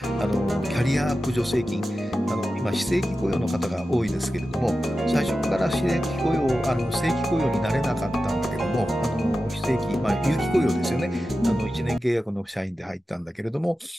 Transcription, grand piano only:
X:1
M:4/4
L:1/8
Q:1/4=200
K:Ebmix
V:1 name="Grand piano"
[=E,A,B,] z [E,A,C] z [F,G,D] z [F,G,D] z | [K:Ab] z4 z e a c' | b6 z2 | z6 [Gceg] [EABe]- |
[EABe] [FBdf]2 [_F_c=c_f]3 [Aa] [=Fcd=f]- | [Fcdf] [Gg]2 [Fcdf]3 [cfac'] [Adfa]- | [Adfa] [Bdfb]2 [=Ad_f=a]3 [^cga^c'] [Be=fb]- | [Befb] [cfac']2 [Befb]3 z2 |
[Befb]3 [Aefa] [=EBc=e] [_G_g]3 | [K:Fm] [FAcf]3 z [Bb]3 [Aefa] |]
V:2 name="Grand piano"
z8 | [K:Ab] z [B,CF]4- [B,CF] [B,CF] z | [B,DF]3 z [A,B,=E]3 z | z3 [G,A,E] z4 |
[_G,A,DF]4 [^F,=A,C=E]4 | [F,CE]3 z4 z | [A,CD] z3 [G,=B,^C] z3 | [F,B,C]3 [F,B,C] z4 |
[F,B,C]3 z [=E,^G,B,]4 | [K:Fm] z3 [G,A,E] z4 |]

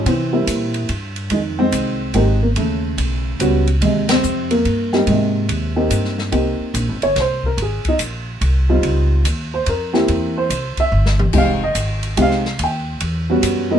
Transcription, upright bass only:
X:1
M:3/4
L:1/8
Q:"Swing" 1/4=144
K:Ab
V:1 name="Upright bass" clef=bass
C,2 B,,2 G,,2 | F,,2 C,,2 A,,,2 | E,,2 =B,,,2 D,,2 | E,,2 F,,2 G,,2 |
A,,2 E,,2 G,,2 | C,, z (3B,,, A,,, G,,, C,,2 | A,,, z B,,,2 C,,2 | D,,2 E,,2 F,,2 |
=E,,2 C,, z G,,,2 | F,,,2 A,,,2 C,,2 | E,,2 _F,,2 ^F,,2 |]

